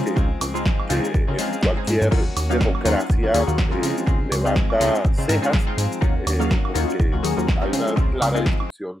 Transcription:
Already playing: F3 G#3 C4 C#4 D#4 F4 G#4
0.07 shaker
0.16 C#2 F3 G#3 C4 C#4 D#4 F4 G#4, kick, shaker
0.41 C#2, open hi-hat, high woodblock, shaker
0.54 G#3 C4 D#4 F4 G#4, shaker
0.65 F3 G#3 C4 G#4, kick, snare, shaker
0.80 high woodblock
0.89 C#2 F3 G#3 C4 C#4 D#4 F4 G#4, open hi-hat, shaker
1.03 G#3 C4 G#4, shaker
1.14 kick, shaker
1.27 C#3 G#3 C4 C#4 D#4 F4 G#4
1.38 F3 G#3 C4 C#4 D#4 F4 G#4, open hi-hat, shaker
1.52 G#3 C4 G#4, shaker
1.63 F3 G#3 C4 G#4, kick, snare, shaker
1.76 G#3 C4 C#4 D#4 G#4
1.87 G#2 F3 G#3 C4 G#4, open hi-hat, shaker
2.02 G#2, shaker
2.11 D#2 F#3 A#3 C#4 D#4 F4 F#4, kick, crash, shaker
2.36 D#2, open hi-hat, high woodblock, shaker
2.49 F#3 A#3 C#4 D#4 F#4 F5, shaker
2.60 A#3 C#4 F#4, kick, snare, shaker
2.75 high woodblock
2.84 D#2 F#3 A#3 C#4 D#4 F4 F#4, open hi-hat, shaker
2.98 C#4 F#4, shaker
3.10 D#1, kick, shaker
3.23 C#2 F#3 A#3 C#4 D#4 F4 F#4
3.33 D#2 F#3 A#3 C#4 D#4 F#4 G#4, open hi-hat, shaker
3.47 D#2 F#3 A#3 C#4 D#4 F4 F#4, shaker
3.58 A#3 C#4 F#4, kick, snare, shaker
3.71 G#3 C4 C#4 D#4 F4 F#4
3.82 C#3 F3 G#3 C4 G#4, open hi-hat, shaker
3.97 shaker
4.06 C#2 F3 G#3 C4 C#4 D#4 F4 G#4, kick, shaker
4.32 C#2, open hi-hat, high woodblock, shaker
4.44 G#3 C4 D#4 F4 G#4, shaker
4.55 F3 G#3 C4 G#4, kick, snare, shaker
4.70 high woodblock
4.79 C#2 F3 G#3 C4 C#4 D#4 F4 G#4, open hi-hat, shaker
4.93 G#3 C4 G#4, shaker
5.05 kick, shaker
5.18 C#3 G#3 C4 C#4 D#4 F4 G#4
5.28 G#2 F3 G#3 C4 C#4 D#4 G#4 A#4, open hi-hat, shaker
5.42 G#3 C4 C#4 D#4 F4 G#4, shaker
5.52 F3 G#3 C4 G#4, kick, snare, shaker
5.66 G#3 C4 D#4 F4 G#4
5.76 G#2 F3 G#3 C4 G#4, open hi-hat, shaker
5.92 shaker
6.01 D#2 F#3 A#3 C#4 D#4 F4 F#4, kick, shaker
6.27 D#2, open hi-hat, high woodblock, shaker
6.39 F#3 A#3 C#4 D#4 F#4 F5, shaker
6.50 A#3 C#4 F#4, kick, snare, shaker
6.65 high woodblock
6.74 D#2 F#3 A#3 C#4 D#4 F4 F#4, open hi-hat, shaker
6.88 C#4 F#4, shaker
7.00 D#1, kick, shaker
7.12 C#2 F#3 A#3 C#4 D#4 F4 F#4
7.23 D#2 F#3 A#3 C#4 D#4 F#4 G#4, open hi-hat, shaker
7.37 D#2 F#3 A#3 C#4 D#4 F4 F#4, shaker
7.47 A#3 C#4 F#4, kick, snare, shaker
7.61 G#3 C4 C#4 D#4 F4 F#4
7.71 C#3 F3 G#3 C4 G#4, open hi-hat, shaker
7.87 shaker
7.96 C#2 F3 G#3 C4 C#4 D#4 F4 G#4, kick, shaker
8.21 C#2, open hi-hat, high woodblock, shaker
8.34 G#3 C4 D#4 F4 G#4, shaker
8.45 F3 G#3 C4 G#4, kick, snare, shaker
8.60 high woodblock

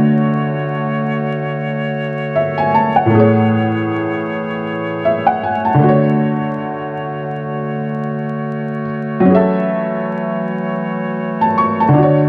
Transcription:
Already playing: D3 A3 F#4 C#5
2.36 E5
2.58 G#5
2.74 A5
2.96 F#5
3.06 A2
3.10 E3 A3 G#4
3.15 G#4
3.19 C#5
5.05 E5
5.27 F#5
5.44 G#5
5.65 A5
5.74 D3
5.79 D3 A3 F#4
5.84 F#4
5.89 C#5
9.20 F#3
9.25 E3 C#4 C#5
9.30 G#4
9.35 A4 E5
11.41 A5
11.58 C#6
11.80 A5
11.88 D3
11.93 D3 D4
11.98 F#4
12.03 C#5

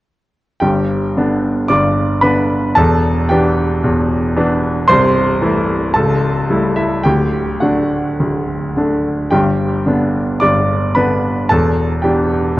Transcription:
0.60 G1 G2 G4 G5
1.17 D3 B3 D4
1.68 G1 G2 D5 D6
2.22 D3 B3 D4 B4 B5
2.75 E1 E2 A4 A5
3.29 E3 B3 D4 G4 G5
3.84 E1 E2
4.36 E3 B3 D4
4.88 C1 C2 C5 C6
5.42 E3 A3 E4
5.94 C#1 C#2 A4 A5
6.50 G3 A3 E4
6.76 E4 E5
7.04 D1 D2 G4 G5
7.60 D3 A3 D4 F#4 F#5
8.20 D1 D2
8.77 D3 A3 D4
9.31 G1 G2 G4 G5
9.86 D3 B3 D4
10.40 G1 G2 D5 D6
10.95 D3 B3 D4 B4 B5
11.49 E1 E2 A4 A5
12.02 E3 B3 D4 G4 G5

